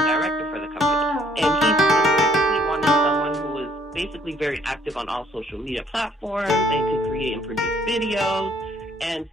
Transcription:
0.00 0.87 D#4 medium
0.81 1.22 D4 medium
1.22 1.42 A#3 medium
1.42 1.67 D4 medium
1.61 2.82 D#4 medium
1.79 2.34 G4 medium
1.90 2.10 A4 medium
2.04 2.24 A#4 medium
2.18 4.08 A4 medium
2.34 4.38 G4 medium
2.83 5.29 D4 medium
2.83 2.93 D#4 medium
6.48 9.04 A2 soft
6.48 7.63 A4 medium
7.57 8.26 A#4 medium
8.20 9.04 A4 medium

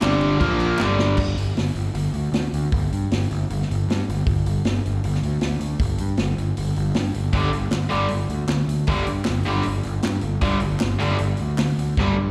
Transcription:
0.00 0.37 G1 medium
0.00 0.39 G2 loud
0.00 0.38 D3 loud
0.00 0.39 G3 loud
0.00 snare loud
0.00 clap loud
0.00 crash medium
0.11 snare soft
0.21 crash medium
0.38 0.76 A#1 loud
0.38 0.77 A#2 medium
0.38 0.77 F3 loud
0.38 0.78 A#3 loud
0.38 kick loud
0.38 crash medium
0.60 crash medium
0.78 1.15 G1 loud
0.78 1.16 G2 loud
0.78 1.17 D3 medium
0.78 1.17 G3 loud
0.78 snare medium
0.78 clap loud
0.99 snare loud
1.17 1.32 G1 medium
1.17 kick loud
1.17 crash loud
1.38 1.51 G1 medium
1.38 open hi-hat medium
1.55 1.69 G1 medium
1.55 snare loud
1.55 open hi-hat medium
1.74 1.88 G1 medium
1.74 open hi-hat medium
1.94 2.08 G1 loud
1.94 open hi-hat medium
2.13 2.27 D2 medium
2.13 open hi-hat medium
2.32 2.46 D2 medium
2.32 snare loud
2.32 open hi-hat medium
2.53 2.67 D2 medium
2.53 open hi-hat medium
2.72 2.87 G1 loud
2.72 kick loud
2.72 open hi-hat medium
2.93 3.06 G2 medium
2.93 open hi-hat medium
3.11 3.25 G1 medium
3.11 snare loud
3.11 open hi-hat medium
3.30 3.44 G1 medium
3.30 open hi-hat medium
3.50 3.64 G1 loud
3.50 open hi-hat medium
3.62 snare soft
3.70 3.84 G1 loud
3.70 open hi-hat medium
3.88 4.02 G2 medium
3.88 snare loud
3.88 open hi-hat medium
4.09 4.22 G1 loud
4.09 open hi-hat medium
4.26 4.40 G1 medium
4.26 kick loud
4.26 open hi-hat medium
4.46 4.60 G1 medium
4.46 open hi-hat medium
4.65 4.79 G1 medium
4.65 snare loud
4.65 open hi-hat medium
4.86 4.99 G1 medium
4.86 open hi-hat medium
5.04 5.18 G1 loud
5.04 open hi-hat medium
5.14 snare soft
5.23 5.37 D2 medium
5.23 open hi-hat medium
5.41 5.56 D2 medium
5.41 snare loud
5.41 open hi-hat medium
5.59 5.74 D2 medium
5.59 open hi-hat medium
5.79 5.94 G1 loud
5.79 kick loud
5.79 open hi-hat medium
5.98 6.14 G2 medium
5.98 open hi-hat medium
6.17 6.33 G1 medium
6.17 snare loud
6.17 open hi-hat medium
6.37 6.51 G1 medium
6.37 open hi-hat medium
6.57 6.71 G1 medium
6.57 open hi-hat medium
6.76 6.91 G1 medium
6.76 open hi-hat medium
6.94 7.10 G2 medium
6.94 snare loud
6.94 open hi-hat medium
7.14 7.29 G1 medium
7.14 open hi-hat medium
7.33 7.48 G1 medium
7.33 7.49 G2 medium
7.33 7.50 D3 medium
7.33 7.50 G3 medium
7.33 kick loud
7.33 open hi-hat medium
7.52 7.67 G1 medium
7.52 open hi-hat medium
7.71 7.86 G1 medium
7.71 snare loud
7.71 clap medium
7.71 open hi-hat medium
7.90 8.06 G1 medium
7.90 8.06 G2 medium
7.90 8.06 D3 medium
7.90 8.07 G3 loud
7.90 open hi-hat medium
8.08 8.25 G1 medium
8.08 open hi-hat medium
8.29 8.44 D2 medium
8.29 open hi-hat medium
8.48 8.63 D2 medium
8.48 snare loud
8.48 clap loud
8.48 open hi-hat medium
8.67 8.82 D2 medium
8.67 open hi-hat medium
8.87 9.02 G1 loud
8.87 9.03 G2 medium
8.87 9.03 D3 medium
8.87 9.04 G3 medium
8.87 kick loud
8.87 open hi-hat medium
9.07 9.22 G2 medium
9.07 open hi-hat medium
9.24 snare loud
9.24 clap loud
9.24 open hi-hat medium
9.29 9.42 G1 medium
9.43 9.61 G2 medium
9.43 9.62 D3 loud
9.43 open hi-hat medium
9.47 9.61 G1 medium
9.47 9.62 G3 loud
9.63 9.80 G1 loud
9.63 open hi-hat medium
9.83 9.99 G1 medium
9.83 open hi-hat medium
10.02 10.18 G2 medium
10.02 snare loud
10.02 clap loud
10.02 open hi-hat medium
10.21 10.36 G1 medium
10.21 open hi-hat medium
10.41 10.57 G1 loud
10.41 10.58 G2 medium
10.41 10.57 D3 medium
10.41 10.58 G3 loud
10.41 kick loud
10.41 open hi-hat medium
10.60 10.76 G1 medium
10.60 open hi-hat medium
10.80 10.96 G1 medium
10.80 snare loud
10.80 clap loud
10.80 open hi-hat medium
10.99 11.15 G1 medium
10.99 11.15 G2 medium
10.99 11.16 D3 loud
10.99 11.16 G3 loud
10.99 open hi-hat medium
11.19 11.34 G1 loud
11.19 open hi-hat medium
11.37 11.54 D2 medium
11.37 open hi-hat medium
11.58 11.72 D2 medium
11.58 snare loud
11.58 clap loud
11.58 open hi-hat medium
11.78 11.92 D2 medium
11.78 open hi-hat medium
11.97 12.12 G1 medium
11.97 12.13 G2 medium
11.97 12.14 D3 medium
11.97 12.14 G3 loud
11.97 kick loud
11.97 snare medium
12.17 12.30 G2 medium

